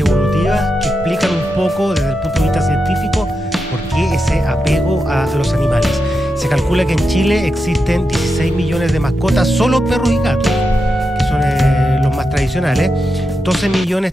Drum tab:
HH |x---x-x---x-|x---x-x---x-|x---x-x---x-|x---x-x---x-|
SD |------o-----|------o-----|------o-----|------o-----|
BD |o---------o-|o---o-----o-|o---------o-|o---o-----o-|

HH |x---x-x---x-|x---x-x---x-|
SD |------o-----|----------oo|
BD |o---------o-|o---o-------|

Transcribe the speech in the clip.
evolutivas que explican un poco desde el punto de vista científico por qué ese apego a, los animales. Se calcula que en Chile existen 16 millones de mascotas, solo perros y gatos, que son eh, los más tradicionales. 12 millones